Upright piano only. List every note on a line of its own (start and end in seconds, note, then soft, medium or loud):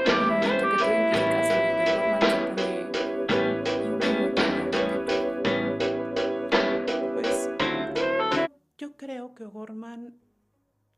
0.06 0.34 E4 soft
0.06 0.34 G4 soft
0.06 0.34 B4 soft
0.06 0.34 C#5 soft
0.42 0.69 E4 soft
0.42 0.69 G4 soft
0.42 0.70 B4 soft
0.42 0.69 E5 medium
0.80 1.06 E4 soft
0.80 1.06 G4 soft
0.80 1.06 B4 soft
0.80 1.06 C#5 soft
1.15 1.42 E4 soft
1.15 1.42 G4 soft
1.15 1.41 B4 soft
1.15 1.42 C#5 soft
1.50 1.77 E4 soft
1.50 1.77 G4 soft
1.50 1.77 B4 soft
1.50 1.77 E5 soft
1.87 2.13 E4 soft
1.87 2.14 G4 soft
1.87 2.13 B4 soft
1.87 2.13 C#5 soft
2.22 2.49 E4 medium
2.22 2.49 G4 soft
2.22 2.49 B4 medium
2.22 2.49 C#5 medium
2.57 2.84 E4 medium
2.57 2.84 G4 soft
2.57 2.84 B4 soft
2.57 2.84 C#5 medium
2.94 3.21 E4 medium
2.94 3.21 G4 medium
2.94 3.21 B4 soft
2.94 3.21 C#5 medium
3.30 3.57 E4 medium
3.30 3.57 G4 medium
3.30 3.57 B4 medium
3.30 3.57 C#5 medium
3.66 3.93 E4 medium
3.66 3.93 G4 soft
3.66 3.93 B4 soft
3.66 3.93 C#5 medium
4.00 4.28 E4 medium
4.00 4.28 G4 medium
4.00 4.28 B4 soft
4.00 4.28 C#5 medium
4.36 4.64 E4 medium
4.36 4.64 G4 medium
4.36 4.64 B4 medium
4.36 4.64 C#5 medium
4.73 5.00 E4 medium
4.73 5.00 G4 medium
4.73 5.00 B4 medium
4.73 5.00 C#5 medium
5.07 5.35 E4 medium
5.07 5.36 G4 medium
5.07 5.35 B4 medium
5.07 5.35 C#5 medium
5.44 5.72 E4 medium
5.44 5.72 G4 soft
5.44 5.72 B4 medium
5.44 5.72 C#5 medium
5.80 6.07 E4 medium
5.80 6.07 G4 soft
5.80 6.07 B4 medium
5.80 6.07 C#5 medium
6.16 6.43 E4 medium
6.16 6.43 G4 medium
6.16 6.43 B4 medium
6.16 6.44 C#5 medium
6.52 6.80 E4 medium
6.52 6.79 G4 medium
6.52 6.79 B4 medium
6.52 6.79 C#5 medium
6.88 7.16 E4 medium
6.88 7.16 G4 soft
6.88 7.15 B4 medium
6.88 7.15 E5 medium
7.23 7.51 E4 medium
7.23 7.51 G4 medium
7.23 7.51 B4 medium
7.23 7.51 C#5 medium
7.59 7.87 E4 medium
7.59 7.87 F#4 medium
7.59 7.87 A4 medium
7.59 7.87 C5 medium
7.95 8.22 E4 soft
7.95 8.23 F#4 soft
7.95 8.22 A4 soft
7.95 8.23 B4 medium
8.31 8.48 E4 soft
8.31 8.48 F#4 soft
8.31 8.48 A4 soft
8.31 8.48 C5 medium